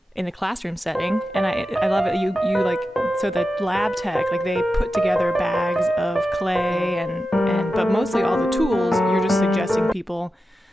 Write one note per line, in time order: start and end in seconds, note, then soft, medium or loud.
0.95 1.20 C5 medium
1.36 1.61 D5 medium
1.76 1.95 D#5 medium
1.97 2.22 F5 medium
2.36 2.55 D#5 medium
2.55 2.80 B4 medium
2.96 3.21 C5 medium
3.37 3.61 D5 medium
3.75 4.00 B4 medium
4.15 4.40 C5 medium
4.56 4.80 A#4 medium
4.95 5.14 D#5 medium
5.16 5.35 C5 medium
5.35 5.54 D5 medium
5.54 5.74 C5 medium
5.76 6.00 D#5 medium
6.16 6.40 D5 medium
6.56 7.32 C5 medium
7.32 7.57 G3 medium
7.32 8.10 A#4 medium
7.73 7.98 A3 medium
8.13 8.32 A#3 medium
8.13 8.89 G4 medium
8.33 8.57 C4 medium
8.72 8.91 A#3 medium
8.92 9.16 F#3 medium
8.92 9.68 A4 medium
9.29 9.54 G3 medium
9.69 9.93 A3 medium
9.69 9.89 A#4 medium
9.89 9.93 C5 medium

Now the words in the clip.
in a classroom setting and i i love it you you like so the lab tech like they put together bags of clay and and but mostly all the tools you're just suggesting people